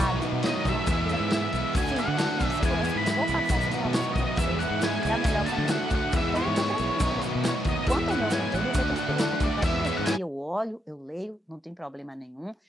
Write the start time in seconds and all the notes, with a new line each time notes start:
Already playing: C#5
0.00 B1 B2 D#3 F#3 B3 D#4 F#4 B4 D#5, kick, shaker
0.21 F#3 B3 D#4 F#4 B4 F#5, crash, shaker
0.32 B2
0.43 B2 D#3 F#3 B3 D#4 F#4 B4 C#5 D#5, snare, crash, shaker
0.65 B1 F#3 B3 D#4 F#4 B4 D#5, kick, crash, shaker
0.69 E5
0.85 E2 E3 G#3 B3 E4 G#4 B4 E5, kick, crash, shaker
0.90 E4
1.09 B3 E4 G#4 B4 C#5, crash, shaker
1.13 G#3 E5
1.20 G#2
1.29 E3 G#3 E4 G#4 B4 E5, snare, crash, shaker
1.34 B3 E4
1.53 B1 G#3 B3 E4 B4 E5, crash, shaker
1.74 D2 D3 A3 D4 F#4 A4 D5 F#5 G#5, kick, crash, shaker
1.94 F#4 A4 D5 G#5, crash, shaker
1.98 A3 D4 F#5
2.08 D3
2.17 D3 A3 D4 F#4 A4 D5 A5, snare, crash, shaker
2.40 B1 A3 D4 F#4 D5 G#5, kick, crash, shaker
2.46 E5
2.62 E2 E3 G#3 B3 E4 G#4 B4 E5 G#5, kick, crash, shaker
2.83 G#3 B3 E4 G#4 B4 E5, crash, shaker
2.95 G#2 B5
3.06 E3 G#3 B3 E4 G#4 B4 E5, snare, crash, shaker
3.10 B5
3.28 C2 G#3 B3 E4 G#4 B4 E5, crash, shaker
3.48 B1 B2 D#3 F#3 B3 D#4 F#4 B4 D#5, kick, crash, shaker
3.52 D#4
3.70 F#3 B3 D#4 F#4 B4 F#5, crash, shaker
3.85 B2
3.93 B2 D#3 F#3 B3 D#4 F#4 B4 C#5 F#5, snare, crash, shaker
4.14 B1 B3 D#4 D#5, kick, crash, shaker
4.18 F#3 D#4 F#4 B4 F#5
4.37 E2 E3 G#3 B3 E4 G#4 B4 E5, kick, crash, shaker
4.59 B3 E4 F#5, crash, shaker
4.63 G#3 G#4 B4 E5
4.70 G#2
4.81 E3 G#3 B3 E4 G#4 B4 E5 G#5, snare, crash, shaker
5.03 C#2 B3 E4 G#4 B4 D#5 G#5, crash, shaker
5.07 G#3 E4
5.24 D2 D3 A3 D4 F#4 A4 D5 F#5, kick, crash, shaker
5.28 F#4
5.46 D4 F#4 A4 D5 F#5 A5, crash, shaker
5.51 A3
5.58 D3
5.68 D3 A3 D4 F#4 A4 D5 E5 F#5, snare, crash, shaker
5.72 F#4
5.90 D2 D4 F#4 A4 D5 F#5, kick, crash, shaker
5.95 A3 F#5
6.13 E2 E3 G#3 B3 E4 G#4 B4 E5, kick, crash, shaker
6.34 G#3 B3 E4 G#4 B4 C#5 F#5, crash, shaker
6.47 G#2
6.56 E3 G#3 B3 E4 G#4 B4 C#5, snare, crash, shaker
6.78 B1 B3 E4 G#4 B4 C#5, crash, shaker
6.82 G#3
7.00 B1 B2 D#3 F#3 B3 D#4 F#4 B4 D#5, kick, crash, shaker
7.21 F#3 B3 D#4 B4 D#5, crash, shaker
7.26 F#4
7.35 B2
7.43 B2 D#3 F#3 B3 D#4 F#4 B4 D#5, snare, crash, shaker
7.48 C#5
7.64 D#2 F#3 B3 D#4 F#4 B4 C#5, kick, crash, shaker
7.69 D#5
7.86 E2 E3 G#3 B3 E4 G#4 B4 E5, kick, crash, shaker
8.08 G#3 B3 E4 G#4 B4 C#5 F#5, crash, shaker
8.20 G#2
8.30 E3 G#3 B3 E4 G#4 B4 C#5 G#5, snare, crash, shaker
8.52 A1 B3 E4 G#4 B4 F#5, crash, shaker
8.56 G#3
8.74 D2 D3 A3 D4 F#4 A4 D5, kick, crash, shaker
8.96 A3 D4 F#4 A4 D5, crash, shaker
9.09 D3
9.18 D3 A3 D4 F#4 A4 D5, snare, crash, shaker
9.40 D2 A3 D4 F#4 D5 E5, kick, crash, shaker
9.62 E2 E3 G#3 B3 E4 G#4 B4 E5, kick, crash, shaker
9.66 E4
9.84 G#3 B3 E4 G#4 B4 C#5, crash, shaker
9.97 G#2 F#5
10.06 E3 G#3 B3 E4 G#4 B4 C#5 G#5, snare, crash, shaker